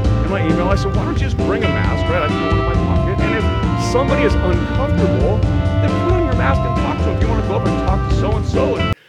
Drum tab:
HH |xxxxxxxx|xxxxxxxx|xxxxxxxx|xxxxxxxx|
SD |o-o-o-oo|o-o-o-o-|o-o-o-o-|o-o-o-oo|
BD |o--ooo--|o--ooo--|o--ooo-o|o--ooo--|

HH |xxxxxxxx|
SD |o-o-o-o-|
BD |o--ooo--|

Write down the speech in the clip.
in my email, I said, why don't you just bring a mask, right? I threw one in my pocket. And if somebody is uncomfortable, then put on your mask and talk to them. If you want to go up and talk to so and so and